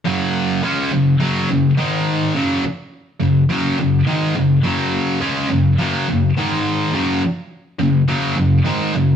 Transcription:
distorted electric guitar
0.05 F#2 C#3 F#3
0.62 C#3 G#3 C#4
0.91 F#2 C#3
1.20 F#2 C#3 F#3
1.49 F#2 C#3
1.77 G#2 D#3 G#3
2.34 F#2 C#3 F#3
3.20 F#2 C#3
3.49 F#2 C#3 F#3
3.78 F#2 C#3
4.07 G#2 D#3 G#3
4.36 F#2 C#3
4.63 F#2 C#3 F#3
5.21 C#3 G#3 C#4
5.50 F#2 C#3
5.78 F#2 C#3 F#3
6.08 F#2 C#3
6.37 G#2 D#3 G#3
6.93 F#2 C#3 F#3
7.79 F#2 C#3
8.08 F#2 C#3 F#3
8.36 F#2 C#3
8.65 G#2 D#3 G#3
8.94 F#2 C#3

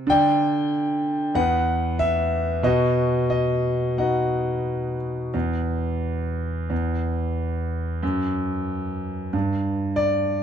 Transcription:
grand piano
0.07 D3 D5 G5
1.35 E2 B4 F#5
1.99 E5
2.63 B2 F#4 D#5
3.30 D#5
3.98 B3 D#4 F#4 D#5 F#5
5.34 E2
6.70 E2
8.03 F#2
9.33 G2
9.96 D5

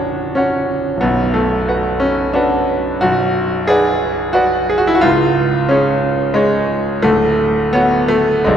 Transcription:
grand piano
Already playing: A#0 A#1 C#4 D4 F#4 C#5 F#5
0.35 C#4 F#4 C#5 F#5
0.96 B0
1.01 B1 B3
1.34 A3
1.67 F#4 B4 F#5
2.00 C#4
2.33 D4 F#4 B4 F#5
3.01 B0 B1 F#4
3.67 G#4 B4 D5 F#5
4.33 F#4 B4 D5 F#5
4.70 G#4
4.78 F#4
4.87 E4
4.95 F#4
5.01 C#1 C#2 F4
5.69 C#4 G#4 C#5
6.34 G#3 G#4 C#5
7.03 D1 D2 A3
7.73 B3 F#4 C#5 F#5
8.08 A3
8.44 B0 B1 G#3 G#4 D5 F#5

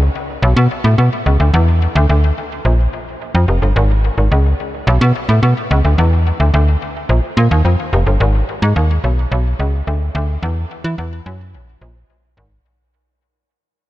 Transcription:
fm bass
0.42 B1
0.56 B2
0.84 A2
0.98 B2
1.26 C#2
1.40 D2
1.54 E2
1.95 D2
2.09 D2
2.65 A#1
3.35 F2
3.48 F1
3.62 G1
3.76 G#1
4.18 G#1
4.32 C#2
4.87 B1
5.01 B2
5.29 A2
5.43 B2
5.71 C#2
5.85 D2
5.98 E2
6.40 D2
6.54 D2
7.09 A#1
7.37 A#2
7.51 D#2
7.65 F2
7.93 F1
8.07 G1
8.20 G#1
8.62 G#2
8.76 D#2
9.04 B1
9.32 B1
9.59 C#2
9.87 D2
10.15 D2
10.43 E2
10.84 E3
10.98 E2
11.26 F#2
11.54 A#1
11.81 A#1
12.37 G#1

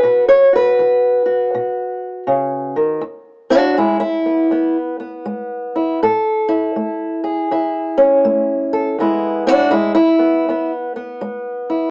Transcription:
steel-string acoustic guitar
Already playing: B4
0.03 B2 F#4
0.28 C#5
0.53 F#4 B4
0.79 D#3
1.26 F#4
1.54 B2
2.27 C#3
2.76 D#3
3.01 E2
3.50 D4 F#4
3.77 G#3 E4
4.00 E4
4.26 B3
4.51 E2 B3
5.00 B3
5.26 G#3
5.75 E4
6.02 A2 A4
6.48 E4
6.76 A3
7.24 G#4
7.51 E2 E4
7.97 C#4
8.24 A3
8.73 A4
8.98 E2 G#3 B3 E4
9.47 D4 E4 F#4
9.71 G#3 E4
9.95 E4
10.19 B3
10.49 E2 B3
10.96 B3
11.21 G#3
11.70 E4

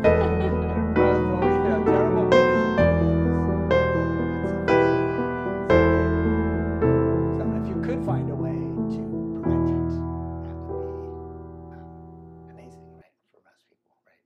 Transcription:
grand piano
0.04 E1 E2 A4 B4 D#5
0.28 F#3
0.52 B3
0.76 A3
0.96 B2 D#4 F#4 B4
1.21 F#3
1.42 B3 G4
1.66 A3
1.86 B2 D#4 F#4 A4
2.10 F#3
2.32 B3 C5
2.55 A3
2.78 E1 E2 D5
3.01 E3
3.25 B3
3.48 G3
3.71 B2 C5
3.95 E3
4.19 B3
4.44 G3
4.68 B2 E4 G4 B4
4.94 E3
5.18 B3
5.46 G3
5.69 E1 E2 E4 A4 C5
5.98 E3
6.25 A3
6.54 E3
6.82 C3 C4 E4 A4
7.14 E3
7.44 A3
7.75 E3
8.07 C3
8.39 E3
8.77 A3
9.13 E3
9.43 E2 B2 E4
10.69 G4 B4

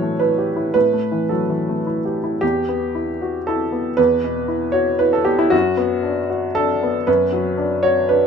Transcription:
upright piano
Already playing: A2 E3 F#3 E4 C#5
0.02 A3
0.19 E4 B4
0.38 G4
0.56 E4
0.74 A2 B4
0.93 A3
1.12 E3
1.29 F#3 A4
1.50 E3
1.69 A3
1.87 E4
2.05 G4
2.24 E4
2.41 E2 G4
2.69 B3
2.95 E4
3.22 F#4
3.47 E4 A4
3.72 B3
3.97 E2 B4
4.24 B2
4.48 E4
4.72 F#4 C#5
4.99 E4 B4
5.13 A4
5.25 B3 G4
5.39 E4
5.50 F#2 F#4
5.77 B3
6.03 D4
6.30 F#4
6.55 D4 A4
6.83 B3
7.07 F#2 B4
7.32 F#3
7.57 D4
7.83 F#4 C#5
8.09 D4 B4

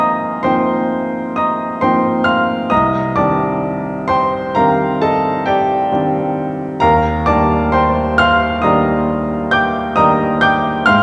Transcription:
grand piano
Already playing: G#1 F3 A#3 C4 D#4 G#4 A#4 C5 D#5 F5 G5 G#5 A#5 C6 D#6
0.43 F3 A#3 C4 D#4 C5 G5 C6
1.36 D#5 A#5 D#6
1.81 F3 A#3 C4 D#4 C5 G5 C6
2.24 F5 C6 F6
2.70 C2 D#5 A#5 D#6
3.16 D#3 G3 C4 D4 D5 A5 D6
4.08 C5 G5 C6
4.55 D#3 G3 C4 D4 A#4 F5 A#5
5.02 A4 D#5 A5
5.46 G4 D5 G5
5.92 D#3 G3 C4 D4
6.80 D#2 A#4 F5 A#5
7.26 D#3 G3 A#3 D4 D5 A5 D6
7.72 C5 G5 C6
8.18 F5 C6 F6
8.62 D#3 G3 A#3 D4 D#5 A#5 D#6
9.51 G5 D6 G6
9.96 D#3 G3 A#3 D4 D#5 A#5 D#6
10.41 G5 D6 G6
10.86 G#2 F5 C6 F6

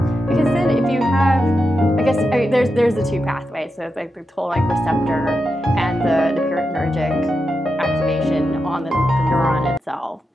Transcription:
grand piano
Already playing: A#1
0.28 C#3 A#3 F4 C#5
0.46 D#5
0.65 C#3 A#3 F4 C#5
0.84 F5
1.01 F#2 A#5
1.20 G#5
1.38 D#3 A#3 D#4 F#5
1.58 F#5
1.78 G#2 D#3 G#3 C4 F5
1.98 D#5
2.18 C#3 G#3 C#4 D#5
2.59 G#2
2.96 C#2 C#5
4.53 A#1 A#5
4.70 G#5
4.89 F3 G#3 C#4 G#5
5.07 A#5
5.27 D#5
5.46 F5
5.64 A#1 G#5
5.81 F#5
6.00 F3 G#3 C#4 F5
6.18 D#5
6.38 C#5
6.57 F5
6.75 D#2 F#5
7.02 F5
7.11 D#3 F#3 C#4 D#5
7.29 F#5
7.48 F5
7.66 D#5
7.83 D#2 D#5
8.01 C#5
8.20 D#3 F#3 C#4 D#5
8.91 C2 C6
9.09 A#5
9.27 D#3 F#3 C4 A#5
9.45 C6
9.65 F5

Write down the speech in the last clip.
Because then if you have, I guess I mean, there's there's the two pathways. So it's like the toll like receptor and the the purinergic activation on the, the neuron itself.